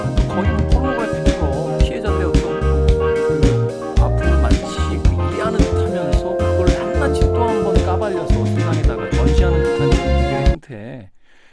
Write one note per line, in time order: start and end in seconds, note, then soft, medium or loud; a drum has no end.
0.00 0.40 A#2 medium
0.00 0.40 G#3 medium
0.00 0.11 D#4 medium
0.00 5.00 D#4 medium
0.00 0.42 F4 medium
0.00 muted clean electric guitar stroke soft
0.04 0.14 C3 medium
0.16 0.28 C3 medium
0.16 muted clean electric guitar stroke soft
0.16 kick medium
0.16 snare soft
0.16 high conga medium
0.30 0.42 G2 medium
0.30 0.42 D#4 medium
0.30 0.43 G4 medium
0.30 0.44 C5 medium
0.43 0.85 D#2 loud
0.43 5.01 C#3 medium
0.43 5.01 A#3 medium
0.43 0.60 D#4 medium
0.43 0.58 G4 medium
0.43 5.01 G4 medium
0.43 0.57 C#5 medium
0.43 1.57 C#5 loud
0.43 mid tom medium
0.56 muted clean electric guitar stroke soft
0.56 floor tom medium
0.56 high conga medium
0.70 muted clean electric guitar stroke soft
0.70 kick loud
0.70 closed hi-hat medium
0.70 muted conga medium
0.84 0.97 D#4 medium
0.84 0.98 G4 medium
0.84 0.98 C#5 medium
0.98 1.15 D#4 medium
0.98 1.11 G4 medium
0.98 1.10 C#5 medium
0.98 open hi-hat medium
0.98 muted conga medium
1.11 1.23 D#3 medium
1.11 muted clean electric guitar stroke soft
1.25 1.46 D#4 medium
1.25 1.38 G4 medium
1.25 1.37 C#5 medium
1.25 kick loud
1.25 snare loud
1.25 closed hi-hat soft
1.25 high conga medium
1.39 1.50 D#2 medium
1.39 muted clean electric guitar stroke medium
1.52 1.83 D#3 loud
1.52 2.09 C5 medium
1.52 muted clean electric guitar stroke soft
1.52 open hi-hat medium
1.52 muted conga soft
1.66 1.83 D#4 medium
1.66 1.83 G4 medium
1.66 1.83 D#5 medium
1.79 kick loud
1.79 closed hi-hat medium
1.93 muted clean electric guitar stroke soft
2.06 2.27 D#2 medium
2.06 2.28 D#4 medium
2.06 2.20 G4 medium
2.06 2.61 A#4 medium
2.06 2.19 C#5 medium
2.06 open hi-hat medium
2.06 muted conga medium
2.20 muted clean electric guitar stroke soft
2.33 muted clean electric guitar stroke soft
2.33 kick loud
2.33 snare loud
2.33 closed hi-hat medium
2.33 high conga medium
2.47 2.60 D#4 medium
2.47 2.61 G4 medium
2.47 2.61 C#5 medium
2.61 2.89 C#2 medium
2.61 2.78 D#4 medium
2.61 2.74 G4 medium
2.61 3.71 A#4 loud
2.61 2.73 C#5 medium
2.61 open hi-hat medium
2.74 muted clean electric guitar stroke soft
2.74 high conga medium
2.87 3.09 D#2 medium
2.87 muted clean electric guitar stroke soft
2.87 kick loud
2.87 closed hi-hat medium
2.87 muted conga medium
3.00 3.13 D#4 medium
3.00 3.14 G4 medium
3.00 3.14 C#5 medium
3.14 3.31 D#4 medium
3.14 3.28 G4 medium
3.14 3.27 C#5 medium
3.14 open hi-hat medium
3.14 muted conga medium
3.28 3.39 D#3 medium
3.28 muted clean electric guitar stroke soft
3.41 3.63 A#2 medium
3.41 3.63 D#4 medium
3.41 3.55 G4 medium
3.41 3.54 C#5 medium
3.41 kick loud
3.41 snare loud
3.41 closed hi-hat soft
3.41 high conga medium
3.55 muted clean electric guitar stroke soft
3.69 3.97 C#5 medium
3.69 muted clean electric guitar stroke soft
3.69 open hi-hat medium
3.82 3.94 D#4 soft
3.82 3.94 G4 medium
3.82 3.95 C#5 medium
3.95 4.17 A#1 loud
3.95 4.75 D#5 loud
3.95 muted clean electric guitar stroke soft
3.95 kick loud
3.95 closed hi-hat medium
4.09 muted clean electric guitar stroke soft
4.21 4.44 C#2 medium
4.21 4.43 D#4 medium
4.21 4.36 G4 medium
4.21 4.34 C#5 medium
4.21 open hi-hat medium
4.21 muted conga medium
4.36 muted clean electric guitar stroke medium
4.49 muted clean electric guitar stroke soft
4.49 kick loud
4.49 snare loud
4.49 closed hi-hat medium
4.49 high conga medium
4.63 4.76 D#4 medium
4.63 4.76 G4 medium
4.63 4.77 C#5 medium
4.77 4.98 D#2 medium
4.77 4.94 D#4 medium
4.77 4.91 G4 medium
4.77 4.90 C#5 medium
4.77 open hi-hat medium
4.91 muted clean electric guitar stroke medium
4.91 high conga medium
5.04 5.25 F2 loud
5.04 9.21 C3 medium
5.04 9.21 A3 medium
5.04 9.21 D#4 medium
5.04 9.21 F4 medium
5.04 muted clean electric guitar stroke soft
5.04 kick loud
5.04 closed hi-hat medium
5.04 muted conga soft
5.18 5.30 D#4 medium
5.18 5.31 A4 medium
5.18 5.32 C5 medium
5.32 5.48 D#4 medium
5.32 5.62 G4 medium
5.32 5.44 A4 medium
5.32 5.43 C5 medium
5.32 open hi-hat medium
5.32 muted conga medium
5.45 5.55 F3 medium
5.45 muted clean electric guitar stroke soft
5.58 5.80 D#4 medium
5.58 5.72 A4 medium
5.58 5.90 A4 loud
5.58 5.71 C5 medium
5.58 kick loud
5.58 snare loud
5.58 closed hi-hat medium
5.58 high conga medium
5.72 5.82 F2 loud
5.72 muted clean electric guitar stroke soft
5.86 6.16 F3 medium
5.86 6.15 C5 medium
5.86 muted clean electric guitar stroke soft
5.86 open hi-hat medium
5.86 muted conga soft
5.99 6.16 D#4 medium
5.99 6.16 A4 medium
5.99 6.16 D#5 medium
6.12 6.98 C5 loud
6.12 kick loud
6.12 closed hi-hat medium
6.27 muted clean electric guitar stroke soft
6.39 6.60 F2 medium
6.39 6.61 D#4 medium
6.39 6.52 A4 medium
6.39 6.51 C5 medium
6.39 open hi-hat medium
6.39 muted conga medium
6.52 muted clean electric guitar stroke soft
6.66 muted clean electric guitar stroke soft
6.66 kick loud
6.66 snare loud
6.66 closed hi-hat medium
6.66 high conga medium
6.81 6.93 D#4 medium
6.81 6.94 A4 medium
6.81 6.94 C5 medium
6.94 7.15 D#2 medium
6.94 7.11 D#4 medium
6.94 7.07 A4 medium
6.94 8.58 A4 loud
6.94 7.06 C5 medium
6.94 open hi-hat medium
7.07 muted clean electric guitar stroke soft
7.07 high conga medium
7.21 7.41 F2 loud
7.21 muted clean electric guitar stroke soft
7.21 kick loud
7.21 closed hi-hat medium
7.21 muted conga soft
7.34 7.47 D#4 medium
7.34 7.47 A4 medium
7.34 7.48 C5 medium
7.48 7.64 D#4 medium
7.48 7.61 A4 medium
7.48 7.60 C5 medium
7.48 open hi-hat medium
7.48 muted conga medium
7.61 7.72 F3 medium
7.61 muted clean electric guitar stroke soft
7.75 7.96 F2 medium
7.75 7.96 D#4 medium
7.75 7.88 A4 medium
7.75 7.87 C5 medium
7.75 kick loud
7.75 snare loud
7.75 closed hi-hat medium
7.75 high conga medium
7.88 muted clean electric guitar stroke soft
8.02 muted clean electric guitar stroke soft
8.02 open hi-hat medium
8.02 muted conga soft
8.14 8.27 D#4 soft
8.14 8.28 A4 medium
8.14 8.28 C5 medium
8.28 8.58 G#2 medium
8.28 muted clean electric guitar stroke soft
8.28 kick loud
8.28 snare medium
8.43 muted clean electric guitar stroke soft
8.43 snare medium
8.55 8.77 A2 medium
8.55 8.78 D#4 medium
8.55 8.69 A4 medium
8.55 8.69 C5 medium
8.55 snare medium
8.55 muted conga medium
8.70 muted clean electric guitar stroke soft
8.70 snare medium
8.83 9.07 A4 medium
8.83 muted clean electric guitar stroke soft
8.83 kick loud
8.83 high conga medium
8.97 9.09 D#4 medium
8.97 9.10 A4 medium
8.97 9.11 C5 medium
9.05 9.13 C5 medium
9.10 9.32 C2 medium
9.10 9.27 D#4 medium
9.10 9.24 A4 medium
9.10 9.93 A#4 medium
9.10 9.23 C5 medium
9.10 snare medium
9.24 muted clean electric guitar stroke soft
9.24 snare medium
9.24 high conga medium
9.37 9.58 C#2 medium
9.37 10.55 C#3 medium
9.37 10.55 G#3 medium
9.37 10.55 C#4 medium
9.37 10.55 F4 medium
9.37 10.55 F5 loud
9.37 muted clean electric guitar stroke soft
9.37 kick loud
9.37 closed hi-hat medium
9.37 muted conga soft
9.50 9.63 F4 medium
9.50 9.63 G#4 medium
9.50 9.64 C5 medium
9.64 9.81 F4 medium
9.64 9.77 G#4 medium
9.64 9.77 C5 medium
9.64 open hi-hat medium
9.64 muted conga medium
9.78 9.89 C#3 medium
9.78 muted clean electric guitar stroke soft
9.92 10.13 F4 medium
9.92 10.05 G#4 medium
9.92 10.21 C5 loud
9.92 10.04 C5 medium
9.92 kick loud
9.92 snare loud
9.92 clap loud
9.92 closed hi-hat soft
9.92 high conga medium
10.05 10.21 C#2 medium
10.05 muted clean electric guitar stroke soft
10.18 10.50 C#3 medium
10.18 10.55 C#5 loud
10.18 muted clean electric guitar stroke soft
10.18 open hi-hat medium
10.18 muted conga soft
10.31 10.49 F4 medium
10.31 10.49 G#4 medium
10.31 10.48 C#5 medium
10.45 kick loud
10.45 closed hi-hat medium
10.45 low conga medium